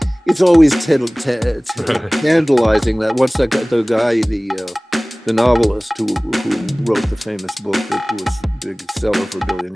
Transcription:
0.02 kick loud
0.02 closed hi-hat medium
0.29 low woodblock soft
0.37 open hi-hat medium
0.47 open hi-hat medium
0.54 kick medium
0.54 closed hi-hat soft
0.54 low woodblock soft
0.72 snare loud
0.72 closed hi-hat medium
1.07 closed hi-hat medium
1.17 snare soft
1.42 kick loud
1.42 closed hi-hat medium
1.69 low woodblock soft
1.77 open hi-hat medium
1.87 open hi-hat medium
1.95 closed hi-hat soft
1.95 low woodblock soft
2.12 snare loud
2.12 closed hi-hat medium
2.30 open hi-hat medium
2.48 closed hi-hat medium
2.57 open hi-hat medium
2.57 low woodblock medium
2.65 kick loud
2.75 low woodblock medium
2.82 kick loud
2.82 closed hi-hat medium
3.10 low woodblock soft
3.17 open hi-hat medium
3.27 open hi-hat medium
3.35 kick medium
3.35 closed hi-hat soft
3.35 low woodblock soft
3.52 snare loud
3.52 closed hi-hat medium
3.88 closed hi-hat medium
3.98 snare soft
4.23 kick loud
4.23 closed hi-hat medium
4.50 low woodblock medium
4.58 open hi-hat medium
4.68 open hi-hat medium
4.76 closed hi-hat soft
4.76 low woodblock soft
4.93 snare loud
4.93 closed hi-hat medium
5.11 open hi-hat medium
5.28 closed hi-hat medium
5.38 open hi-hat medium
5.38 low woodblock medium
5.46 kick loud
5.55 low woodblock medium
5.63 kick loud
5.63 closed hi-hat medium
5.81 closed hi-hat soft
5.91 low woodblock medium
5.99 open hi-hat medium
6.08 open hi-hat medium
6.16 kick medium
6.16 closed hi-hat soft
6.16 low woodblock soft
6.34 snare loud
6.34 closed hi-hat medium
6.51 snare medium
6.51 closed hi-hat soft
6.61 high tom medium
6.69 closed hi-hat medium
6.69 mid tom medium
6.79 mid tom medium
6.86 closed hi-hat soft
6.96 snare medium
7.04 kick loud
7.21 closed hi-hat medium
7.39 open hi-hat medium
7.49 open hi-hat medium
7.49 low woodblock soft
7.57 closed hi-hat medium
7.74 snare loud
7.74 closed hi-hat soft
7.92 open hi-hat medium
7.92 low woodblock medium
7.94 low woodblock soft
7.97 low woodblock soft
8.00 low woodblock soft
8.02 low woodblock soft
8.05 low woodblock soft
8.07 low woodblock soft
8.09 low woodblock medium
8.19 open hi-hat medium
8.26 kick loud
8.26 closed hi-hat medium
8.26 low woodblock medium
8.44 kick loud
8.62 closed hi-hat medium
8.79 open hi-hat medium
8.89 open hi-hat medium
8.89 low woodblock soft
8.96 kick medium
8.96 closed hi-hat medium
9.14 snare loud
9.14 closed hi-hat soft
9.32 closed hi-hat medium
9.41 kick medium
9.41 low woodblock medium
9.49 low woodblock medium

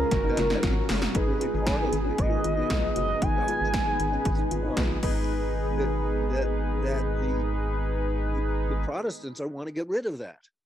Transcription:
0.00 1.11 C#3 medium
0.00 0.10 G#3 medium
0.00 0.21 C#4 medium
0.00 0.89 A#4 medium
0.11 0.30 F#1 loud
0.11 1.14 F#3 medium
0.11 1.14 A#3 medium
0.11 1.13 C#4 medium
0.11 1.13 F#4 medium
0.11 1.14 F#4 medium
0.11 1.13 A#4 medium
0.11 kick loud
0.11 snare medium
0.11 closed hi-hat medium
0.24 0.36 D#4 medium
0.37 0.55 F#1 loud
0.37 0.49 F4 medium
0.37 snare medium
0.37 closed hi-hat medium
0.50 0.61 D#4 medium
0.50 snare medium
0.63 0.81 G#1 loud
0.63 0.86 F4 medium
0.63 kick loud
0.63 snare medium
0.63 closed hi-hat medium
0.89 1.07 F#1 loud
0.89 1.12 F#4 medium
0.89 snare loud
0.89 open hi-hat medium
1.02 snare medium
1.15 1.33 G#1 loud
1.15 4.99 D#3 medium
1.15 4.99 G#3 medium
1.15 4.99 B3 medium
1.15 1.37 D#4 medium
1.15 4.99 D#4 medium
1.15 4.99 G#4 medium
1.15 2.20 G#4 medium
1.15 4.99 G#4 medium
1.15 4.99 B4 medium
1.15 kick loud
1.15 closed hi-hat medium
1.41 1.63 F4 medium
1.41 closed hi-hat medium
1.54 1.72 G#1 loud
1.67 kick loud
1.67 snare loud
1.67 closed hi-hat medium
1.80 2.02 D#4 medium
1.92 2.11 G#1 loud
1.92 closed hi-hat medium
2.05 2.28 C#4 medium
2.18 2.37 G#1 loud
2.18 2.95 D#5 loud
2.18 kick loud
2.18 closed hi-hat medium
2.31 2.42 D#4 medium
2.44 2.62 G#1 loud
2.44 2.56 F4 medium
2.44 closed hi-hat medium
2.57 2.68 D#4 medium
2.70 2.88 B1 loud
2.70 kick loud
2.70 snare loud
2.70 closed hi-hat medium
2.96 3.14 F#1 loud
2.96 3.18 F#4 medium
2.96 3.23 D#5 loud
2.96 closed hi-hat medium
3.22 3.40 G#1 loud
3.22 3.44 D#4 medium
3.22 4.77 G#5 loud
3.22 kick loud
3.22 closed hi-hat medium
3.48 3.70 F4 medium
3.48 closed hi-hat medium
3.61 3.79 G#1 loud
3.74 kick loud
3.74 snare loud
3.74 closed hi-hat medium
3.86 4.09 D#4 medium
3.99 4.17 G#1 loud
3.99 closed hi-hat medium
4.12 4.35 C#4 medium
4.25 4.43 G#1 loud
4.25 kick loud
4.25 closed hi-hat medium
4.38 4.49 D#4 medium
4.51 4.69 G#1 loud
4.51 4.62 F4 medium
4.51 closed hi-hat medium
4.64 4.75 D#4 medium
4.77 4.95 B1 medium
4.77 5.00 F4 medium
4.77 kick loud
4.77 snare loud
4.77 closed hi-hat medium
5.03 8.85 G#1 medium
5.03 8.85 D#3 medium
5.03 8.85 G#3 medium
5.03 8.85 B3 medium
5.03 8.85 D#4 medium
5.03 8.85 G#4 medium
5.03 8.85 B4 medium
5.03 kick loud
5.03 crash medium
5.07 8.89 B3 medium
5.07 8.93 D#4 medium
5.15 8.97 G#4 medium

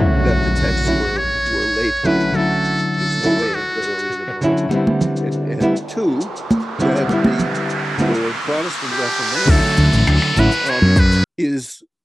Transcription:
0.00 0.81 D3 medium
0.00 0.82 F#3 medium
0.00 0.83 A3 medium
0.00 0.83 C#4 medium
0.00 0.84 E4 medium
0.00 1.19 F#4 medium
0.00 impact medium
0.28 cabasa medium
0.43 cabasa soft
0.57 cabasa soft
0.85 0.99 D3 medium
0.85 0.99 F#3 medium
0.85 0.99 A3 medium
0.85 1.00 C#4 medium
0.85 1.00 E4 medium
0.85 cabasa medium
1.02 cabasa medium
1.16 2.08 C#5 loud
1.16 cabasa soft
1.46 cabasa medium
1.61 cabasa medium
1.75 cabasa soft
2.04 2.31 D3 medium
2.04 2.31 F#3 medium
2.04 2.31 A3 medium
2.04 2.32 C#4 medium
2.04 2.32 E4 medium
2.04 2.37 B4 medium
2.04 cabasa medium
2.20 cabasa soft
2.32 3.19 D3 medium
2.32 3.20 F#3 medium
2.32 3.20 A3 medium
2.32 3.56 A4 loud
2.32 cabasa soft
2.37 3.21 C#4 medium
2.37 3.22 E4 medium
2.65 cabasa medium
2.79 cabasa soft
2.94 cabasa soft
3.23 3.36 D3 medium
3.23 3.36 F#3 medium
3.23 3.37 A3 medium
3.23 3.37 C#4 medium
3.23 3.38 E4 medium
3.23 cabasa medium
3.38 cabasa medium
3.53 4.43 F#4 medium
3.53 cabasa soft
3.83 cabasa medium
3.98 cabasa medium
4.12 cabasa soft
4.41 4.68 D3 medium
4.41 4.68 F#3 medium
4.41 4.69 A3 medium
4.41 4.69 C#4 medium
4.41 4.70 E4 medium
4.41 cabasa medium
4.57 cabasa medium
4.69 5.56 D3 medium
4.69 5.57 G3 medium
4.69 5.58 B3 medium
4.69 riser medium
4.69 muted conga soft
4.69 cabasa soft
4.74 5.59 C4 medium
4.74 5.60 E4 medium
4.87 high conga medium
5.01 low conga medium
5.01 cabasa medium
5.17 cabasa medium
5.32 cabasa soft
5.60 5.74 D3 medium
5.60 5.74 G3 medium
5.60 5.75 B3 medium
5.60 5.75 C4 medium
5.60 5.75 E4 medium
5.60 high conga medium
5.60 cabasa medium
5.76 cabasa medium
5.90 cabasa soft
6.21 cabasa medium
6.36 cabasa medium
6.51 high conga medium
6.51 cabasa soft
6.78 7.06 D3 medium
6.78 7.06 G3 medium
6.78 7.07 B3 medium
6.78 7.07 C4 medium
6.78 7.07 E4 loud
6.78 cabasa medium
6.96 cabasa soft
7.07 7.94 D3 medium
7.07 7.95 G3 medium
7.07 7.96 B3 medium
7.07 muted conga medium
7.07 cabasa soft
7.12 7.96 C4 medium
7.12 7.97 E4 medium
7.24 high conga medium
7.39 low conga medium
7.39 cabasa medium
7.55 cabasa medium
7.70 cabasa medium
7.98 8.11 D3 medium
7.98 8.12 G3 medium
7.98 8.12 B3 medium
7.98 8.13 C4 medium
7.98 8.13 E4 medium
7.98 high conga medium
7.98 cabasa medium
8.14 cabasa medium
8.90 9.31 G4 medium
9.35 9.52 B4 medium
9.45 9.58 D2 medium
9.45 10.32 D3 medium
9.45 10.33 F#3 medium
9.45 10.34 A3 medium
9.45 kick loud
9.45 downlifter medium
9.45 cabasa soft
9.50 10.34 C#4 medium
9.50 10.35 E4 medium
9.50 10.41 A4 loud
9.62 open hi-hat medium
9.77 9.88 D2 medium
9.77 cabasa medium
9.93 10.03 A1 medium
9.93 open hi-hat medium
9.93 cabasa medium
10.07 10.17 D2 medium
10.07 finger snap loud
10.07 cabasa soft
10.22 finger snap soft
10.22 open hi-hat medium
10.36 10.47 A1 medium
10.36 10.49 D3 medium
10.36 10.50 F#3 medium
10.36 10.50 A3 medium
10.36 10.50 C#4 medium
10.36 10.51 E4 medium
10.36 10.71 B4 loud
10.36 cabasa medium
10.52 open hi-hat medium
10.52 cabasa medium
10.66 11.01 C#5 loud
10.66 cabasa soft
10.82 11.24 F#2 medium
10.96 11.24 B4 loud
10.96 kick loud
10.96 cabasa medium
11.12 open hi-hat medium
11.12 cabasa medium

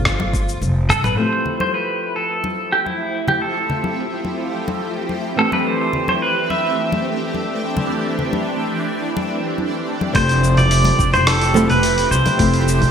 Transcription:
0.00 0.61 G1 medium
0.00 0.85 F3 medium
0.00 0.86 A3 medium
0.00 0.86 C4 medium
0.00 0.87 D4 medium
0.00 0.58 F4 medium
0.00 0.87 G4 medium
0.05 kick loud
0.05 cross-stick medium
0.05 shaker soft
0.20 high conga medium
0.34 kick medium
0.34 shaker medium
0.49 shaker soft
0.61 0.91 F1 medium
0.61 high conga medium
0.61 shaker soft
0.89 0.99 G2 medium
0.89 1.03 A4 loud
0.89 high tom medium
0.89 shaker medium
1.04 1.13 G1 medium
1.04 1.17 B4 loud
1.04 mid tom medium
1.04 high conga medium
1.04 shaker soft
1.16 5.34 F3 medium
1.16 5.34 A3 medium
1.16 10.11 A3 medium
1.16 10.11 C4 medium
1.16 5.35 C4 medium
1.16 5.34 E4 medium
1.16 5.36 E4 medium
1.16 10.11 G4 medium
1.16 1.60 C5 medium
1.20 5.36 G4 medium
1.46 low conga medium
1.60 1.73 C5 medium
1.60 high conga medium
1.74 2.16 B4 medium
2.16 2.74 A4 medium
2.44 high conga medium
2.72 2.85 G4 medium
2.86 3.28 E4 medium
2.86 high conga soft
3.28 3.41 G4 medium
3.28 high conga medium
3.28 low conga medium
3.42 3.98 A4 medium
3.70 low conga medium
3.84 high conga medium
4.25 high conga medium
4.68 high conga medium
5.09 high conga medium
5.36 9.82 E3 medium
5.36 10.11 E3 medium
5.36 9.83 A3 medium
5.36 9.83 C4 medium
5.36 10.11 D4 medium
5.36 9.84 D4 medium
5.36 5.52 A4 medium
5.40 9.84 G4 medium
5.52 5.67 B4 medium
5.52 high conga medium
5.67 6.08 C5 medium
5.93 low conga medium
6.08 6.14 C5 medium
6.08 high conga medium
6.22 6.48 B4 medium
6.50 9.55 E5 medium
6.50 high conga medium
6.92 high conga medium
7.34 high conga medium
7.77 high conga medium
7.77 low conga medium
8.19 low conga medium
8.33 high conga medium
9.17 high conga medium
9.58 high conga medium
10.01 high conga medium
10.13 10.92 F1 loud
10.13 11.51 F3 medium
10.13 12.91 F3 medium
10.13 11.51 A3 medium
10.13 12.91 A3 medium
10.13 12.91 C4 medium
10.13 11.52 C4 medium
10.13 12.37 E4 medium
10.13 11.52 E4 medium
10.13 12.91 G4 medium
10.13 10.55 C5 loud
10.13 kick loud
10.13 open hi-hat medium
10.13 shaker soft
10.17 11.53 G4 medium
10.29 open hi-hat soft
10.29 shaker soft
10.44 shaker medium
10.57 11.13 D5 loud
10.57 open hi-hat soft
10.57 low conga medium
10.57 shaker soft
10.71 open hi-hat medium
10.71 shaker soft
10.84 open hi-hat soft
10.84 high conga medium
10.99 12.04 F1 medium
10.99 kick loud
10.99 shaker medium
11.13 11.27 C5 medium
11.13 open hi-hat soft
11.13 low conga medium
11.13 shaker soft
11.27 11.67 A4 loud
11.27 cross-stick medium
11.27 open hi-hat medium
11.27 shaker soft
11.41 open hi-hat soft
11.41 shaker soft
11.54 11.69 F3 loud
11.54 11.69 A3 medium
11.54 11.69 C4 medium
11.54 11.69 E4 medium
11.54 11.70 G4 loud
11.54 high conga medium
11.54 shaker medium
11.70 12.11 B4 medium
11.70 open hi-hat soft
11.70 low conga medium
11.70 shaker soft
11.83 open hi-hat medium
11.83 shaker soft
11.98 open hi-hat soft
11.98 shaker soft
12.11 12.20 C2 medium
12.11 12.91 C5 medium
12.11 shaker medium
12.26 open hi-hat soft
12.26 high conga medium
12.26 low conga medium
12.26 shaker soft
12.37 12.91 F1 loud
12.37 12.91 F3 medium
12.37 12.91 A3 medium
12.37 12.91 C4 medium
12.37 12.91 E4 medium
12.37 kick loud
12.37 open hi-hat medium
12.37 shaker soft
12.41 12.91 G4 medium
12.54 open hi-hat soft
12.54 shaker soft
12.68 shaker medium
12.82 kick medium
12.82 open hi-hat soft
12.82 low conga medium
12.82 shaker soft

